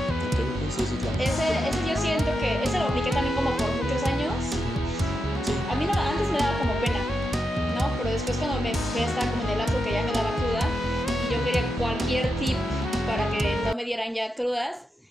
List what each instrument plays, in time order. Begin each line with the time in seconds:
Already playing: trumpet C#5
0.08 fingered electric bass E2, overdriven electric guitar F#3 B3 D#4 F#4, trumpet B4, kick
0.21 snare
0.32 fingered electric bass C#2, overdriven electric guitar F#3 B3 D#4 F#4, kick, ride bell
0.55 fingered electric bass F#1, overdriven electric guitar F#3 B3 D#4 F#4
0.79 fingered electric bass F#1, overdriven electric guitar F#3 B3 D#4 F#4, snare, ride bell
1.02 fingered electric bass G1, overdriven electric guitar F#3 B3 D#4 F#4, snare
1.14 floor tom
1.26 fingered electric bass G#1, overdriven electric guitar G#3 B3 D#4 G#4, trumpet D#4, kick, crash
1.48 fingered electric bass D#2, overdriven electric guitar G#3 B3 D#4 G#4
1.63 trumpet F#4
1.71 fingered electric bass F#1, overdriven electric guitar G#3 B3 D#4 G#4, snare, ride bell
1.95 fingered electric bass G#1, overdriven electric guitar G#3 B3 D#4 G#4, trumpet G#4
2.08 snare
2.18 fingered electric bass G#1, overdriven electric guitar G#3 B3 D#4 G#4, trumpet A#4, kick, ride bell
2.42 fingered electric bass G#1, overdriven electric guitar G#3 B3 D#4 G#4
2.65 fingered electric bass F#1, overdriven electric guitar G#3 B3 D#4 G#4, trumpet G#4, snare, ride bell
2.89 fingered electric bass E1, overdriven electric guitar E3 B3 E4 G#4, kick
3.11 fingered electric bass E1, overdriven electric guitar E3 B3 E4 G#4, trumpet B4, kick, ride bell
3.36 fingered electric bass E1, overdriven electric guitar E3 B3 E4 G#4
3.58 fingered electric bass E1, overdriven electric guitar E3 B3 E4 G#4, trumpet C#5, snare, ride bell
3.72 snare
3.82 fingered electric bass C#2, overdriven electric guitar E3 B3 E4 G#4, trumpet B4
4.05 fingered electric bass B1, overdriven electric guitar E3 B3 E4 G#4, kick, ride bell
4.29 fingered electric bass E1, overdriven electric guitar E3 B3 E4 G#4
4.52 fingered electric bass E1, overdriven electric guitar E3 B3 E4 G#4, snare, ride bell
4.76 fingered electric bass E1, overdriven electric guitar E3 B3 E4 G#4, kick
4.99 fingered electric bass F#1, overdriven electric guitar F#3 G#3 C#4 G#4, trumpet E4, kick, ride bell
5.23 fingered electric bass C#2, overdriven electric guitar F#3 G#3 C#4 G#4
5.35 trumpet F#4, snare
5.46 fingered electric bass E1, overdriven electric guitar F#3 G#3 C#4 G#4, snare, ride bell
5.69 fingered electric bass F#1, overdriven electric guitar F#3 G#3 C#4 G#4, trumpet G#4
5.93 fingered electric bass F#1, overdriven electric guitar F#3 G#3 C#4 G#4, kick, ride bell
6.16 fingered electric bass F#1, overdriven electric guitar F#3 G#3 C#4 G#4
6.39 fingered electric bass F#1, overdriven electric guitar F#3 G#3 C#4 G#4, trumpet A#4, snare, ride bell
6.63 fingered electric bass F#1, overdriven electric guitar F#3 G#3 C#4 G#4, kick
6.86 fingered electric bass F#1, overdriven electric guitar F#3 B3 D#4 F#4, trumpet B4, kick, ride bell
7.09 fingered electric bass F#1, overdriven electric guitar F#3 B3 D#4 F#4, trumpet C#5
7.22 snare
7.32 fingered electric bass F#1, overdriven electric guitar F#3 B3 D#4 F#4, trumpet D#5, snare, ride bell
7.56 fingered electric bass E2, overdriven electric guitar F#3 B3 D#4 F#4, kick
7.69 snare
7.80 fingered electric bass C#2, overdriven electric guitar F#3 B3 D#4 F#4, kick, ride bell
8.04 fingered electric bass F#1, overdriven electric guitar F#3 B3 D#4 F#4
8.27 fingered electric bass F#1, overdriven electric guitar F#3 B3 D#4 F#4, ride bell
8.51 fingered electric bass F#1, overdriven electric guitar F#3 B3 D#4 F#4
8.74 fingered electric bass G#1, overdriven electric guitar G#2 D#3 G#3 B3 D#4, trumpet D#4, kick, crash, ride bell
8.97 fingered electric bass D#2, overdriven electric guitar G#2 D#3 G#3 B3 D#4
9.07 trumpet F#4, snare
9.20 fingered electric bass F#1, overdriven electric guitar G#2 D#3 G#3 B3 D#4, snare, ride bell
9.33 snare
9.41 fingered electric bass G#1, overdriven electric guitar G#2 D#3 G#3 B3 D#4, trumpet G#4
9.64 fingered electric bass G#1, overdriven electric guitar G#2 D#3 G#3, trumpet A#4, kick, ride bell
9.68 overdriven electric guitar B3 D#4
9.90 fingered electric bass G#1, overdriven electric guitar G#2 D#3 G#3 B3 D#4
10.10 trumpet G#4
10.14 fingered electric bass G#1, overdriven electric guitar G#2 D#3 G#3 B3 D#4, snare, ride bell
10.38 fingered electric bass E1, overdriven electric guitar E3 G#3 B3 E4, kick
10.58 fingered electric bass E1, trumpet B4, kick, ride bell
10.62 overdriven electric guitar E3 G#3 B3 E4
10.83 fingered electric bass E1, overdriven electric guitar E3 G#3 B3 E4
11.05 fingered electric bass E1, overdriven electric guitar E3 G#3 B3 E4, trumpet C#5, snare, ride bell
11.20 snare
11.30 fingered electric bass C#2, overdriven electric guitar E3 G#3 B3 E4, trumpet B4
11.54 fingered electric bass B1, overdriven electric guitar E3 G#3 B3 E4, kick, ride bell
11.77 fingered electric bass E1, overdriven electric guitar E3 G#3 B3 E4
12.00 fingered electric bass E1, overdriven electric guitar E3 G#3 B3 E4, snare, ride bell
12.24 fingered electric bass E1, overdriven electric guitar E3 G#3 B3 E4, kick
12.47 fingered electric bass F#1, overdriven electric guitar F#3 G#3 C#4 F#4, kick, ride bell
12.52 trumpet E4
12.70 fingered electric bass C#2, overdriven electric guitar F#3 G#3 C#4 F#4
12.82 trumpet F#4, snare
12.93 fingered electric bass E1, overdriven electric guitar F#3 G#3 C#4 F#4, snare, ride bell
13.17 fingered electric bass F#1, overdriven electric guitar F#3 G#3 C#4 F#4, trumpet G#4
13.40 fingered electric bass F#1, overdriven electric guitar F#3 G#3 C#4 F#4, trumpet A#4, kick, ride bell
13.63 fingered electric bass F#1, overdriven electric guitar F#3 G#3 C#4 F#4